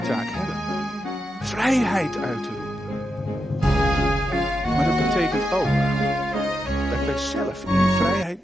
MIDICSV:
0, 0, Header, 1, 14, 480
1, 0, Start_track
1, 0, Key_signature, -5, "major"
1, 0, Tempo, 331309
1, 501, Time_signature, 3, 2, 24, 8
1, 985, Tempo, 367422
1, 4825, Tempo, 337838
1, 11373, End_track
2, 0, Start_track
2, 0, Title_t, "Flute"
2, 0, Program_c, 0, 73
2, 28, Note_on_c, 0, 82, 84
2, 506, Note_on_c, 0, 80, 90
2, 528, Note_off_c, 0, 82, 0
2, 1461, Note_off_c, 0, 80, 0
2, 1469, Note_on_c, 0, 78, 64
2, 1939, Note_on_c, 0, 80, 80
2, 1959, Note_off_c, 0, 78, 0
2, 4477, Note_off_c, 0, 80, 0
2, 4829, Note_on_c, 0, 80, 127
2, 5823, Note_on_c, 0, 77, 103
2, 5845, Note_off_c, 0, 80, 0
2, 6276, Note_on_c, 0, 78, 120
2, 6298, Note_off_c, 0, 77, 0
2, 7245, Note_on_c, 0, 80, 100
2, 7266, Note_off_c, 0, 78, 0
2, 7689, Note_off_c, 0, 80, 0
2, 7698, Note_on_c, 0, 77, 112
2, 8660, Note_off_c, 0, 77, 0
2, 8688, Note_on_c, 0, 75, 97
2, 9131, Note_off_c, 0, 75, 0
2, 9140, Note_on_c, 0, 73, 100
2, 10263, Note_off_c, 0, 73, 0
2, 10582, Note_on_c, 0, 85, 117
2, 11373, Note_off_c, 0, 85, 0
2, 11373, End_track
3, 0, Start_track
3, 0, Title_t, "Violin section"
3, 0, Program_c, 1, 48
3, 27, Note_on_c, 1, 82, 103
3, 492, Note_off_c, 1, 82, 0
3, 518, Note_on_c, 1, 80, 100
3, 1471, Note_off_c, 1, 80, 0
3, 1474, Note_on_c, 1, 78, 88
3, 1931, Note_off_c, 1, 78, 0
3, 1949, Note_on_c, 1, 80, 81
3, 4608, Note_off_c, 1, 80, 0
3, 4826, Note_on_c, 1, 80, 101
3, 5755, Note_off_c, 1, 80, 0
3, 5808, Note_on_c, 1, 77, 111
3, 6281, Note_off_c, 1, 77, 0
3, 6295, Note_on_c, 1, 78, 111
3, 7233, Note_off_c, 1, 78, 0
3, 7250, Note_on_c, 1, 80, 110
3, 7707, Note_on_c, 1, 77, 106
3, 7716, Note_off_c, 1, 80, 0
3, 8684, Note_off_c, 1, 77, 0
3, 8688, Note_on_c, 1, 75, 118
3, 9145, Note_off_c, 1, 75, 0
3, 9151, Note_on_c, 1, 73, 111
3, 10354, Note_off_c, 1, 73, 0
3, 10583, Note_on_c, 1, 85, 107
3, 11373, Note_off_c, 1, 85, 0
3, 11373, End_track
4, 0, Start_track
4, 0, Title_t, "Clarinet"
4, 0, Program_c, 2, 71
4, 2433, Note_on_c, 2, 65, 61
4, 3355, Note_off_c, 2, 65, 0
4, 3397, Note_on_c, 2, 68, 63
4, 3860, Note_on_c, 2, 72, 65
4, 3879, Note_off_c, 2, 68, 0
4, 4351, Note_off_c, 2, 72, 0
4, 4359, Note_on_c, 2, 72, 68
4, 4814, Note_off_c, 2, 72, 0
4, 11373, End_track
5, 0, Start_track
5, 0, Title_t, "Violin section"
5, 0, Program_c, 3, 48
5, 19, Note_on_c, 3, 65, 64
5, 27, Note_on_c, 3, 70, 63
5, 135, Note_off_c, 3, 65, 0
5, 143, Note_off_c, 3, 70, 0
5, 977, Note_on_c, 3, 70, 54
5, 981, Note_on_c, 3, 63, 52
5, 1082, Note_off_c, 3, 70, 0
5, 1086, Note_off_c, 3, 63, 0
5, 1467, Note_on_c, 3, 70, 53
5, 1471, Note_on_c, 3, 63, 54
5, 1572, Note_off_c, 3, 70, 0
5, 1576, Note_off_c, 3, 63, 0
5, 2423, Note_on_c, 3, 68, 46
5, 2427, Note_on_c, 3, 65, 53
5, 2527, Note_off_c, 3, 68, 0
5, 2532, Note_off_c, 3, 65, 0
5, 2925, Note_on_c, 3, 68, 51
5, 2930, Note_on_c, 3, 65, 50
5, 3030, Note_off_c, 3, 68, 0
5, 3034, Note_off_c, 3, 65, 0
5, 3873, Note_on_c, 3, 63, 49
5, 3875, Note_on_c, 3, 68, 46
5, 3978, Note_off_c, 3, 63, 0
5, 3980, Note_off_c, 3, 68, 0
5, 4362, Note_on_c, 3, 68, 49
5, 4364, Note_on_c, 3, 63, 48
5, 4466, Note_off_c, 3, 68, 0
5, 4469, Note_off_c, 3, 63, 0
5, 4833, Note_on_c, 3, 77, 111
5, 5758, Note_off_c, 3, 77, 0
5, 5808, Note_on_c, 3, 73, 100
5, 6282, Note_off_c, 3, 73, 0
5, 6292, Note_on_c, 3, 75, 106
5, 7232, Note_off_c, 3, 75, 0
5, 7249, Note_on_c, 3, 75, 100
5, 7707, Note_off_c, 3, 75, 0
5, 7715, Note_on_c, 3, 73, 98
5, 8688, Note_off_c, 3, 73, 0
5, 8697, Note_on_c, 3, 72, 102
5, 9159, Note_off_c, 3, 72, 0
5, 9163, Note_on_c, 3, 68, 93
5, 10337, Note_off_c, 3, 68, 0
5, 10585, Note_on_c, 3, 82, 115
5, 11373, Note_off_c, 3, 82, 0
5, 11373, End_track
6, 0, Start_track
6, 0, Title_t, "Oboe"
6, 0, Program_c, 4, 68
6, 12, Note_on_c, 4, 70, 85
6, 486, Note_on_c, 4, 68, 98
6, 508, Note_off_c, 4, 70, 0
6, 1457, Note_off_c, 4, 68, 0
6, 1463, Note_on_c, 4, 66, 65
6, 1945, Note_on_c, 4, 68, 80
6, 1965, Note_off_c, 4, 66, 0
6, 4606, Note_off_c, 4, 68, 0
6, 4827, Note_on_c, 4, 68, 127
6, 5821, Note_on_c, 4, 65, 99
6, 5843, Note_off_c, 4, 68, 0
6, 6283, Note_on_c, 4, 66, 116
6, 6304, Note_off_c, 4, 65, 0
6, 7243, Note_on_c, 4, 68, 100
6, 7264, Note_off_c, 4, 66, 0
6, 7700, Note_off_c, 4, 68, 0
6, 7708, Note_on_c, 4, 65, 109
6, 8684, Note_on_c, 4, 63, 92
6, 8705, Note_off_c, 4, 65, 0
6, 9154, Note_on_c, 4, 61, 106
6, 9175, Note_off_c, 4, 63, 0
6, 10356, Note_off_c, 4, 61, 0
6, 10574, Note_on_c, 4, 73, 111
6, 11373, Note_off_c, 4, 73, 0
6, 11373, End_track
7, 0, Start_track
7, 0, Title_t, "Trumpet section"
7, 0, Program_c, 5, 61
7, 4839, Note_on_c, 5, 68, 117
7, 5761, Note_off_c, 5, 68, 0
7, 5816, Note_on_c, 5, 65, 97
7, 6284, Note_on_c, 5, 66, 116
7, 6285, Note_off_c, 5, 65, 0
7, 7242, Note_on_c, 5, 68, 99
7, 7246, Note_off_c, 5, 66, 0
7, 7709, Note_on_c, 5, 65, 115
7, 7712, Note_off_c, 5, 68, 0
7, 8685, Note_off_c, 5, 65, 0
7, 8689, Note_on_c, 5, 63, 91
7, 9154, Note_off_c, 5, 63, 0
7, 9160, Note_on_c, 5, 61, 97
7, 10335, Note_off_c, 5, 61, 0
7, 10583, Note_on_c, 5, 73, 120
7, 11373, Note_off_c, 5, 73, 0
7, 11373, End_track
8, 0, Start_track
8, 0, Title_t, "French horn section"
8, 0, Program_c, 6, 60
8, 32, Note_on_c, 6, 61, 60
8, 34, Note_on_c, 6, 53, 65
8, 203, Note_off_c, 6, 61, 0
8, 205, Note_off_c, 6, 53, 0
8, 980, Note_on_c, 6, 61, 55
8, 987, Note_on_c, 6, 54, 56
8, 1153, Note_off_c, 6, 61, 0
8, 1159, Note_off_c, 6, 54, 0
8, 1458, Note_on_c, 6, 61, 52
8, 1465, Note_on_c, 6, 54, 54
8, 1630, Note_off_c, 6, 61, 0
8, 1635, Note_off_c, 6, 54, 0
8, 2420, Note_on_c, 6, 53, 55
8, 2423, Note_on_c, 6, 61, 50
8, 2603, Note_off_c, 6, 53, 0
8, 2605, Note_off_c, 6, 61, 0
8, 2931, Note_on_c, 6, 53, 48
8, 2938, Note_on_c, 6, 61, 50
8, 3103, Note_off_c, 6, 53, 0
8, 3108, Note_off_c, 6, 61, 0
8, 3882, Note_on_c, 6, 60, 51
8, 3884, Note_on_c, 6, 51, 47
8, 4057, Note_off_c, 6, 60, 0
8, 4059, Note_off_c, 6, 51, 0
8, 4384, Note_on_c, 6, 51, 45
8, 4385, Note_on_c, 6, 60, 49
8, 4548, Note_off_c, 6, 51, 0
8, 4549, Note_off_c, 6, 60, 0
8, 5321, Note_on_c, 6, 61, 78
8, 5328, Note_on_c, 6, 68, 75
8, 5500, Note_off_c, 6, 61, 0
8, 5505, Note_off_c, 6, 68, 0
8, 5817, Note_on_c, 6, 68, 72
8, 5823, Note_on_c, 6, 61, 72
8, 5988, Note_off_c, 6, 68, 0
8, 5991, Note_off_c, 6, 61, 0
8, 6756, Note_on_c, 6, 60, 80
8, 6761, Note_on_c, 6, 68, 76
8, 6933, Note_off_c, 6, 60, 0
8, 6937, Note_off_c, 6, 68, 0
8, 7264, Note_on_c, 6, 60, 68
8, 7264, Note_on_c, 6, 68, 66
8, 7429, Note_off_c, 6, 60, 0
8, 7430, Note_off_c, 6, 68, 0
8, 8198, Note_on_c, 6, 61, 78
8, 8199, Note_on_c, 6, 68, 79
8, 8376, Note_off_c, 6, 61, 0
8, 8376, Note_off_c, 6, 68, 0
8, 8687, Note_on_c, 6, 61, 73
8, 8695, Note_on_c, 6, 68, 70
8, 8856, Note_off_c, 6, 61, 0
8, 8862, Note_off_c, 6, 68, 0
8, 9633, Note_on_c, 6, 61, 74
8, 9636, Note_on_c, 6, 68, 73
8, 9809, Note_off_c, 6, 61, 0
8, 9812, Note_off_c, 6, 68, 0
8, 10113, Note_on_c, 6, 68, 73
8, 10116, Note_on_c, 6, 61, 73
8, 10283, Note_off_c, 6, 68, 0
8, 10286, Note_off_c, 6, 61, 0
8, 11047, Note_on_c, 6, 61, 78
8, 11048, Note_on_c, 6, 70, 78
8, 11227, Note_off_c, 6, 61, 0
8, 11228, Note_off_c, 6, 70, 0
8, 11373, End_track
9, 0, Start_track
9, 0, Title_t, "Viola section"
9, 0, Program_c, 7, 48
9, 18, Note_on_c, 7, 53, 66
9, 19, Note_on_c, 7, 61, 62
9, 134, Note_off_c, 7, 53, 0
9, 135, Note_off_c, 7, 61, 0
9, 992, Note_on_c, 7, 61, 53
9, 993, Note_on_c, 7, 54, 57
9, 1096, Note_off_c, 7, 61, 0
9, 1097, Note_off_c, 7, 54, 0
9, 1470, Note_on_c, 7, 54, 53
9, 1470, Note_on_c, 7, 61, 53
9, 1575, Note_off_c, 7, 54, 0
9, 1575, Note_off_c, 7, 61, 0
9, 2424, Note_on_c, 7, 61, 49
9, 2428, Note_on_c, 7, 56, 52
9, 2529, Note_off_c, 7, 61, 0
9, 2533, Note_off_c, 7, 56, 0
9, 2932, Note_on_c, 7, 56, 48
9, 2934, Note_on_c, 7, 61, 44
9, 3036, Note_off_c, 7, 56, 0
9, 3039, Note_off_c, 7, 61, 0
9, 3879, Note_on_c, 7, 56, 52
9, 3879, Note_on_c, 7, 60, 49
9, 3983, Note_off_c, 7, 56, 0
9, 3984, Note_off_c, 7, 60, 0
9, 4368, Note_on_c, 7, 56, 47
9, 4370, Note_on_c, 7, 60, 46
9, 4472, Note_off_c, 7, 56, 0
9, 4475, Note_off_c, 7, 60, 0
9, 5318, Note_on_c, 7, 61, 73
9, 5324, Note_on_c, 7, 53, 72
9, 5431, Note_off_c, 7, 61, 0
9, 5437, Note_off_c, 7, 53, 0
9, 5819, Note_on_c, 7, 53, 66
9, 5821, Note_on_c, 7, 61, 69
9, 5932, Note_off_c, 7, 53, 0
9, 5935, Note_off_c, 7, 61, 0
9, 6755, Note_on_c, 7, 56, 75
9, 6758, Note_on_c, 7, 60, 74
9, 6869, Note_off_c, 7, 56, 0
9, 6871, Note_off_c, 7, 60, 0
9, 7248, Note_on_c, 7, 60, 71
9, 7250, Note_on_c, 7, 56, 77
9, 7362, Note_off_c, 7, 60, 0
9, 7363, Note_off_c, 7, 56, 0
9, 8199, Note_on_c, 7, 56, 68
9, 8202, Note_on_c, 7, 61, 73
9, 8313, Note_off_c, 7, 56, 0
9, 8316, Note_off_c, 7, 61, 0
9, 8689, Note_on_c, 7, 56, 76
9, 8691, Note_on_c, 7, 61, 68
9, 8802, Note_off_c, 7, 56, 0
9, 8804, Note_off_c, 7, 61, 0
9, 9638, Note_on_c, 7, 56, 70
9, 9638, Note_on_c, 7, 61, 71
9, 9752, Note_off_c, 7, 56, 0
9, 9752, Note_off_c, 7, 61, 0
9, 10120, Note_on_c, 7, 61, 70
9, 10125, Note_on_c, 7, 56, 69
9, 10234, Note_off_c, 7, 61, 0
9, 10238, Note_off_c, 7, 56, 0
9, 11052, Note_on_c, 7, 58, 73
9, 11055, Note_on_c, 7, 61, 72
9, 11166, Note_off_c, 7, 58, 0
9, 11169, Note_off_c, 7, 61, 0
9, 11373, End_track
10, 0, Start_track
10, 0, Title_t, "Trombone section"
10, 0, Program_c, 8, 61
10, 5318, Note_on_c, 8, 53, 73
10, 5319, Note_on_c, 8, 56, 74
10, 5497, Note_off_c, 8, 53, 0
10, 5498, Note_off_c, 8, 56, 0
10, 5813, Note_on_c, 8, 53, 71
10, 5815, Note_on_c, 8, 56, 75
10, 5984, Note_off_c, 8, 53, 0
10, 5986, Note_off_c, 8, 56, 0
10, 6758, Note_on_c, 8, 51, 75
10, 6765, Note_on_c, 8, 56, 69
10, 6934, Note_off_c, 8, 51, 0
10, 6939, Note_off_c, 8, 56, 0
10, 7258, Note_on_c, 8, 51, 73
10, 7259, Note_on_c, 8, 56, 72
10, 7425, Note_off_c, 8, 51, 0
10, 7425, Note_off_c, 8, 56, 0
10, 8192, Note_on_c, 8, 56, 73
10, 8194, Note_on_c, 8, 49, 71
10, 8371, Note_off_c, 8, 56, 0
10, 8372, Note_off_c, 8, 49, 0
10, 8693, Note_on_c, 8, 49, 74
10, 8696, Note_on_c, 8, 56, 72
10, 8860, Note_off_c, 8, 49, 0
10, 8863, Note_off_c, 8, 56, 0
10, 9631, Note_on_c, 8, 56, 70
10, 9636, Note_on_c, 8, 49, 73
10, 9808, Note_off_c, 8, 56, 0
10, 9811, Note_off_c, 8, 49, 0
10, 10121, Note_on_c, 8, 49, 83
10, 10128, Note_on_c, 8, 56, 81
10, 10289, Note_off_c, 8, 49, 0
10, 10295, Note_off_c, 8, 56, 0
10, 11053, Note_on_c, 8, 49, 77
10, 11057, Note_on_c, 8, 54, 71
10, 11231, Note_off_c, 8, 49, 0
10, 11234, Note_off_c, 8, 54, 0
10, 11373, End_track
11, 0, Start_track
11, 0, Title_t, "Timpani"
11, 0, Program_c, 10, 47
11, 1935, Note_on_c, 10, 44, 96
11, 2626, Note_off_c, 10, 44, 0
11, 3413, Note_on_c, 10, 44, 39
11, 3488, Note_off_c, 10, 44, 0
11, 3504, Note_on_c, 10, 44, 39
11, 3589, Note_off_c, 10, 44, 0
11, 3605, Note_on_c, 10, 44, 39
11, 3691, Note_off_c, 10, 44, 0
11, 3707, Note_on_c, 10, 44, 47
11, 3797, Note_off_c, 10, 44, 0
11, 3812, Note_on_c, 10, 44, 49
11, 3903, Note_off_c, 10, 44, 0
11, 3918, Note_on_c, 10, 44, 54
11, 4009, Note_off_c, 10, 44, 0
11, 4025, Note_on_c, 10, 44, 54
11, 4121, Note_off_c, 10, 44, 0
11, 4136, Note_on_c, 10, 44, 60
11, 4232, Note_off_c, 10, 44, 0
11, 4248, Note_on_c, 10, 44, 74
11, 4335, Note_off_c, 10, 44, 0
11, 4350, Note_on_c, 10, 44, 76
11, 4440, Note_off_c, 10, 44, 0
11, 4456, Note_on_c, 10, 44, 82
11, 4541, Note_off_c, 10, 44, 0
11, 4557, Note_on_c, 10, 44, 89
11, 4651, Note_off_c, 10, 44, 0
11, 4667, Note_on_c, 10, 44, 99
11, 4762, Note_off_c, 10, 44, 0
11, 4833, Note_on_c, 10, 49, 127
11, 5514, Note_off_c, 10, 49, 0
11, 7708, Note_on_c, 10, 49, 108
11, 8390, Note_off_c, 10, 49, 0
11, 11373, End_track
12, 0, Start_track
12, 0, Title_t, "Cello section"
12, 0, Program_c, 11, 48
12, 20, Note_on_c, 11, 58, 89
12, 498, Note_off_c, 11, 58, 0
12, 502, Note_on_c, 11, 56, 80
12, 1445, Note_off_c, 11, 56, 0
12, 1469, Note_on_c, 11, 54, 74
12, 1938, Note_off_c, 11, 54, 0
12, 1949, Note_on_c, 11, 56, 68
12, 4556, Note_off_c, 11, 56, 0
12, 4842, Note_on_c, 11, 37, 98
12, 5234, Note_off_c, 11, 37, 0
12, 6282, Note_on_c, 11, 39, 91
12, 6674, Note_off_c, 11, 39, 0
12, 7713, Note_on_c, 11, 37, 93
12, 8110, Note_off_c, 11, 37, 0
12, 9162, Note_on_c, 11, 37, 90
12, 9551, Note_off_c, 11, 37, 0
12, 10587, Note_on_c, 11, 42, 99
12, 10976, Note_off_c, 11, 42, 0
12, 11373, End_track
13, 0, Start_track
13, 0, Title_t, "Double bass section"
13, 0, Program_c, 12, 48
13, 499, Note_on_c, 12, 39, 67
13, 898, Note_off_c, 12, 39, 0
13, 1933, Note_on_c, 12, 32, 65
13, 2338, Note_off_c, 12, 32, 0
13, 3400, Note_on_c, 12, 32, 58
13, 3790, Note_off_c, 12, 32, 0
13, 4826, Note_on_c, 12, 37, 89
13, 5226, Note_off_c, 12, 37, 0
13, 6282, Note_on_c, 12, 39, 88
13, 6674, Note_off_c, 12, 39, 0
13, 7717, Note_on_c, 12, 37, 86
13, 8113, Note_off_c, 12, 37, 0
13, 9151, Note_on_c, 12, 37, 85
13, 9546, Note_off_c, 12, 37, 0
13, 10578, Note_on_c, 12, 30, 91
13, 10972, Note_off_c, 12, 30, 0
13, 11373, End_track
14, 0, Start_track
14, 0, Title_t, "Drums"
14, 4835, Note_on_c, 9, 35, 90
14, 4835, Note_on_c, 9, 49, 73
14, 4977, Note_off_c, 9, 35, 0
14, 4977, Note_off_c, 9, 49, 0
14, 11373, End_track
0, 0, End_of_file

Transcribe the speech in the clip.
taak hebben. Vrijheid uit te roepen. Maar dat betekent ook dat wij zelf in die vrijheid